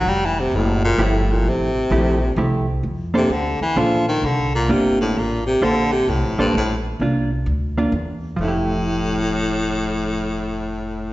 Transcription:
X:1
M:3/4
L:1/8
Q:"Swing" 1/4=130
K:F
V:1 name="Hollow-body jazz guitar"
z4 [F,A,EG]2- | [F,A,EG] z [F,A,EG] z [F,A,EG] z | z [B,DAc] z2 [B,DAc] z | z2 [B,DF]3 z |
[B,DAc] z2 [B,DAc] z2 | [B,DF] z2 [B,DF] z2 | [F,A,EG]6- | [F,A,EG]6 |]
V:2 name="Baritone saxophone" clef=bass
(3G, E, C, A,, B,, A,, B,, | C,4 z2 | z C, D, E, F, _E, | D, B,, C, A,, B,, C, |
D, C, A,, G,, A,, z | z6 | A,,6- | A,,6 |]
V:3 name="Upright bass" clef=bass
F,,,2 _G,,,2 =G,,,2 | A,,,2 B,,,2 C,,2 | F,,2 D,, z B,,,2 | C,,2 G,,,2 A,,,2 |
B,,,2 (3C,, B,,, A,,, B,,,2 | C,,2 D,,2 E,,2 | F,,,6- | F,,,6 |]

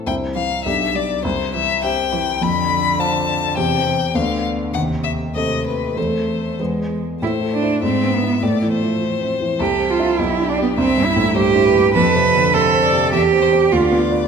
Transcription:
X:1
M:2/4
L:1/16
Q:1/4=102
K:Am
V:1 name="Violin"
g2 f2 e2 d2 | c2 e2 g4 | b4 a4 | g4 f2 z2 |
^f2 e2 ^d2 B2 | c4 z4 | c4 e4 | d2 c6 |
A4 G4 | e4 c2 B2 | A4 c2 d2 | e2 c2 d4 |]
V:2 name="Grand piano"
[C,,CEe]4 [B,,,DGd]4 | C,,4 [CGe]4 | F,,4 [CFf]4 | [E,,CGc]4 [D,,B,Dd]4 |
^D,,4 [A,^B,A]4 | [E,,A,CA]4 [E,,^G,B,B]4 | (3A,,2 A,2 [Ec]2 (3^G,,2 B,2 [Ee]2 | (3A,,2 E,2 F,2 (3E,2 C2 E,2 |
(3C,,2 C2 [Ee]2 (3B,,,2 D2 [Gd]2 | (3C,,2 G,,2 A,,2 (3G,,2 E2 G,,2 | (3F,,2 C,2 D,2 (3C,2 C2 C,2 | (3E,,2 C2 [Gc]2 (3D,,2 B,2 [Bd]2 |]
V:3 name="Cello"
z2 E,2 z2 G,2 | z2 E,2 z2 E,2 | D,8 | C,2 C,2 D,4 |
^B,,4 B,,4 | A,4 ^G,2 z2 | E2 D2 C2 B,2 | A,6 z2 |
G2 F2 E2 D B, | C2 E2 G4 | B4 A4 | G4 F2 z2 |]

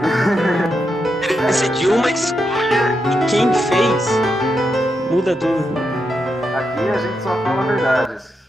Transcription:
X:1
M:4/4
L:1/16
Q:1/4=89
K:Am
V:1 name="Grand piano"
A2 B2 c A B c A G2 F E F G A | ^G2 ^F E F G ^c B A =G A B =c4 | c2 d2 e c d e c B2 A G A B c |]
V:2 name="Grand piano" clef=bass
A, G, F, E, D,4 C,8 | B,,2 ^C,2 D,2 B,,2 A,,2 =C,6 | E, D, C, B,,4- B,, A,,4 C,4 |]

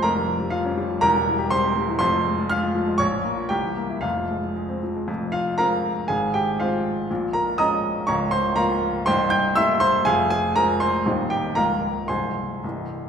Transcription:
X:1
M:2/4
L:1/16
Q:1/4=120
K:Fm
V:1 name="Grand piano"
[Bb]4 [Ff]2 z2 | [Bb]4 [cc']4 | [cc']4 [ff']4 | [dd']4 [Gg]4 |
[Ff]6 z2 | z2 [Ff]2 [Bfb]4 | [Afa]2 [Gg]2 [Fcf]4 | z2 [Bb]2 [ebe']4 |
[dbd']2 [cc']2 [Bfb]4 | [cgc']2 [gg']2 [=ec'=e']2 [cc']2 | [Afa]2 [Aa]2 [Bb]2 [cc']2 | z2 [Gg]2 [Bfb]4 |
[cac']6 z2 |]
V:2 name="Grand piano" clef=bass
[F,,,F,,] G, F, G, F, D G, F, | [=E,,,=E,,] G, =E, G G, C G, E, | [F,,,F,,] F, A, F A, F F, A, | B,,, F, B, F C,, =E, B, =E |
[F,,,F,,] F, A, F, A, C F, A, | [F,,,F,,]4 [F,A,C]4 | [A,,,A,,]4 [F,A,C]4 | [B,,,B,,]4 [F,A,D]4 |
[D,,,D,,]4 [F,B,F]4 | [C,,,C,,]4 [G,B,=E]4 | [F,,,F,,]4 [F,A,C]4 | [E,,,E,,G,CE]4 [D,,,D,,F,B,F]4 |
[C,,,C,,F,A,F]4 [C,,,C,,=E,G,G]4 |]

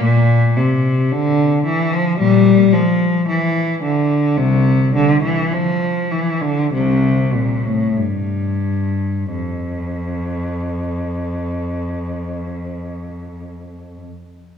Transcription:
X:1
M:4/4
L:1/16
Q:1/4=49
K:F
V:1 name="Cello" clef=bass
B,,2 C,2 D,2 E, F, [B,,G,]2 F,2 E,2 D,2 | [C,,C,]2 D, E, F,2 E, D, [C,,C,]2 B,, A,, G,,4 | F,,16 |]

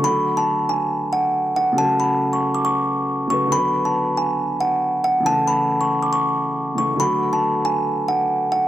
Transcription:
X:1
M:4/4
L:1/16
Q:1/4=138
K:Dlyd
V:1 name="Kalimba"
b3 a3 g4 f4 f2 | a2 b3 c'2 d' c'6 c'2 | b3 a3 g4 f4 f2 | a2 b3 c'2 d' c'6 c'2 |
b3 a3 g4 f4 f2 |]
V:2 name="Grand piano"
[D,F,A,FA]16 | [C,F,A,FA]12- [C,F,A,FA]2 [C,F,A,FB]2 | [D,F,B,FB]16 | [C,E,A,EA]12- [C,E,A,EA]2 [C,E,A,EA]2 |
[D,F,A,FA]16 |]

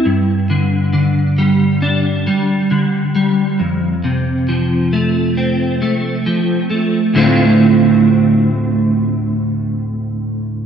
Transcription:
X:1
M:4/4
L:1/8
Q:1/4=68
K:Dm
V:1 name="Clean electric guitar" clef=bass
G,, D, D, G, D G, D, G, | F,, C, F, A, C A, F, A, | [D,,A,,D,A,CF]8 |]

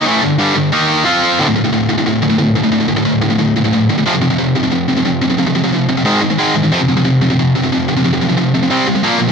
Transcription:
X:1
M:4/4
L:1/16
Q:1/4=180
K:Dphr
V:1 name="Distorted electric guitar" clef=bass
[A,,=E,A,]2 [G,,D,]2 [G,,D,G,]2 [G,,D,]2 [_E,B,E]4 [F,CF]4 | [D,,A,,D,] [D,,A,,] [D,,A,,] [D,,A,,] [D,,A,,]2 [D,,A,,] [D,,A,,] [D,,A,,]2 [D,,A,,] [D,,A,,] [D,,A,,]2 [D,,A,,] [D,,A,,] | [D,,A,,] [D,,A,,] [D,,A,,] [D,,A,,] [D,,A,,]2 [D,,A,,] [D,,A,,] [D,,A,,]2 [D,,A,,] [D,,A,,] [D,,A,,]2 [D,,A,,] [D,,A,,] | [F,,C,F,] [F,,C,] [F,,C,] [F,,C,] [F,,C,]2 [F,,C,] [F,,C,] [F,,C,]2 [F,,C,] [F,,C,] [F,,C,]2 [F,,C,] [F,,C,] |
[F,,C,] [F,,C,] [F,,C,] [F,,C,] [F,,C,]2 [F,,C,] [F,,C,] [^G,,^D,^G,]2 [G,,D,] [G,,D,] [G,,D,G,]2 [G,,D,] [G,,D,] | [F,,C,F,] [F,,C,] [F,,C,] [F,,C,] [F,,C,]2 [F,,C,] [F,,C,] [F,,C,]2 [F,,C,] [F,,C,] [F,,C,]2 [F,,C,] [F,,C,] | [F,,C,] [F,,C,] [F,,C,] [F,,C,] [F,,C,]2 [F,,C,] [F,,C,] [C,G,C]2 [C,G,] [C,G,] [B,,F,B,]2 [B,,F,] [B,,F,] |]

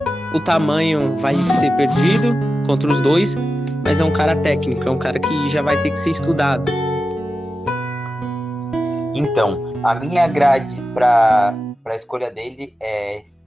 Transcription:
X:1
M:4/4
L:1/8
Q:1/4=63
K:E
V:1 name="Mandolin"
B3 F G2 B2 | A3 B c2 A2 | B6 z2 |]
V:2 name="Nylon-string guitar"
G,, G, E B, C, G, ^E B, | F,, C, F A, F,, C, F A, | B,, B, E G B,, F, D B, |]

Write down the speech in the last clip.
o tamanho vai ser perdido contra os dois, mas é um cara técnico, é um cara que já vai ter que ser estudado. Então, a minha grade para a escolha dele é